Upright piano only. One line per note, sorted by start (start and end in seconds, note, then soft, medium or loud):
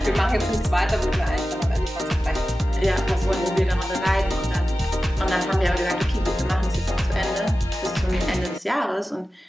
0.04 0.20 F3 medium
0.04 0.20 C4 medium
0.04 0.20 F4 medium
0.04 0.20 G#4 medium
0.04 0.20 D#5 loud
0.40 0.57 D#3 medium
0.40 0.57 C4 medium
0.40 0.57 F4 medium
0.40 0.57 G#4 medium
0.40 0.57 F5 medium
0.65 0.82 D#3 medium
0.65 0.82 C4 medium
0.65 0.82 G4 medium
0.65 0.82 A#4 medium
0.65 0.82 D#5 loud
1.02 1.23 D#3 medium
1.02 1.23 C4 medium
1.02 1.23 G4 medium
1.02 1.23 A#4 medium
1.02 1.23 D#5 medium
1.26 1.36 D#3 medium
1.26 1.36 C4 medium
1.26 1.36 G4 medium
1.26 1.36 A#4 medium
1.26 1.36 D#5 medium
1.38 1.64 D#3 medium
1.38 1.64 C4 medium
1.38 1.64 G4 medium
1.38 1.64 A#4 medium
1.38 1.64 D#5 medium
2.00 2.33 D#3 medium
2.00 2.33 C4 medium
2.00 2.33 G4 medium
2.00 2.33 A#4 medium
2.00 2.33 D#5 medium
2.35 2.52 C4 medium
2.35 2.52 G4 medium
2.35 2.52 A#4 medium
2.35 2.52 D#5 loud
2.60 2.77 G3 medium
2.60 2.77 D4 medium
2.60 2.77 G4 medium
2.60 2.77 A#4 medium
2.60 2.77 F5 medium
2.97 3.19 G3 medium
2.97 3.19 D4 medium
2.97 3.19 G4 medium
2.97 3.19 A#4 medium
2.97 3.19 F5 medium
3.22 3.31 G3 medium
3.22 3.31 D4 medium
3.22 3.31 G4 medium
3.22 3.31 A#4 medium
3.22 3.31 F5 medium
3.33 3.60 G3 medium
3.33 3.60 D4 medium
3.33 3.60 G4 medium
3.33 3.60 A#4 medium
3.33 3.60 F5 medium
3.95 4.28 G3 medium
3.95 4.28 D4 medium
3.95 4.28 G4 medium
3.95 4.28 A#4 medium
3.95 4.28 F5 medium
4.31 4.48 D#3 loud
4.31 4.48 C4 medium
4.31 4.48 G4 medium
4.31 4.48 A#4 medium
4.31 4.48 D#5 loud
4.55 4.72 D#3 medium
4.55 4.72 C4 medium
4.55 4.72 G4 medium
4.55 4.72 A#4 medium
4.55 4.72 D#5 medium
4.92 5.14 D#3 medium
4.92 5.14 C4 medium
4.92 5.14 G4 medium
4.92 5.14 A#4 medium
4.92 5.14 D#5 medium
5.17 5.26 D#3 medium
5.17 5.26 C4 medium
5.17 5.26 G4 medium
5.17 5.26 A#4 medium
5.17 5.26 D#5 medium
5.28 5.55 D#3 medium
5.28 5.55 C4 medium
5.28 5.55 G4 medium
5.28 5.55 A#4 medium
5.28 5.55 D#5 medium
5.90 6.23 D#3 medium
5.90 6.23 C4 medium
5.90 6.23 G4 medium
5.90 6.23 A#4 medium
5.90 6.23 D#5 loud
6.26 6.43 F3 loud
6.26 6.43 C4 medium
6.26 6.43 F4 medium
6.26 6.43 G#4 medium
6.26 6.43 D#5 loud
6.50 6.67 F3 medium
6.50 6.67 C4 medium
6.50 6.67 F4 medium
6.50 6.67 G#4 medium
6.50 6.67 D#5 medium
6.87 7.09 F3 medium
6.87 7.09 C4 medium
6.87 7.09 F4 medium
6.87 7.09 G#4 medium
6.87 7.09 D#5 medium
7.12 7.21 F3 medium
7.12 7.22 C4 medium
7.12 7.22 F4 medium
7.12 7.22 G#4 medium
7.12 7.22 D#5 medium
7.23 7.50 F3 medium
7.23 7.50 C4 medium
7.23 7.50 F4 medium
7.23 7.50 G#4 medium
7.23 7.50 D#5 medium
7.85 8.18 F3 medium
7.85 8.18 C4 medium
7.85 8.18 F4 medium
7.85 8.18 G#4 medium
7.85 8.18 D#5 medium
8.21 8.38 D#3 loud
8.21 8.38 C4 medium
8.21 8.38 F4 medium
8.21 8.38 G#4 medium
8.21 8.38 D#5 loud
8.45 8.58 D#3 medium
8.45 8.58 C4 medium
8.45 8.58 G4 medium
8.45 8.58 A#4 medium
8.45 8.58 D#5 medium